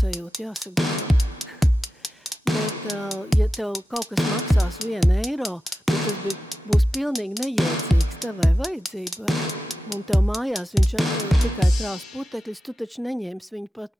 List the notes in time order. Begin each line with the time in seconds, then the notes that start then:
0.13 closed hi-hat
0.35 closed hi-hat
0.56 closed hi-hat
0.62 closed hi-hat
0.77 snare, closed hi-hat
0.98 closed hi-hat
1.10 kick
1.20 closed hi-hat
1.41 closed hi-hat
1.62 kick, closed hi-hat
1.84 closed hi-hat
2.05 closed hi-hat
2.26 closed hi-hat
2.32 closed hi-hat
2.47 snare, closed hi-hat
2.69 closed hi-hat
2.90 closed hi-hat
3.11 closed hi-hat
3.32 kick, closed hi-hat
3.54 closed hi-hat
3.75 closed hi-hat
3.96 closed hi-hat
4.02 closed hi-hat
4.17 snare, closed hi-hat
4.39 closed hi-hat
4.50 kick
4.60 closed hi-hat
4.81 closed hi-hat
5.03 kick, closed hi-hat
5.24 closed hi-hat
5.45 closed hi-hat
5.67 closed hi-hat
5.72 closed hi-hat
5.88 snare, closed hi-hat
6.09 closed hi-hat
6.30 closed hi-hat
6.52 closed hi-hat
6.73 kick, closed hi-hat
6.94 closed hi-hat
7.15 closed hi-hat
7.37 closed hi-hat
7.43 closed hi-hat
7.58 snare, closed hi-hat
7.79 closed hi-hat
7.91 kick
8.01 closed hi-hat
8.22 closed hi-hat
8.43 kick, closed hi-hat
8.64 closed hi-hat
8.86 closed hi-hat
9.07 closed hi-hat
9.13 closed hi-hat
9.28 snare, closed hi-hat
9.49 closed hi-hat
9.71 closed hi-hat
9.92 closed hi-hat
10.13 kick, closed hi-hat
10.35 closed hi-hat
10.56 closed hi-hat
10.77 kick, closed hi-hat
10.83 closed hi-hat
10.99 snare, closed hi-hat
11.20 closed hi-hat
11.31 kick, snare
11.41 closed hi-hat
11.62 kick, crash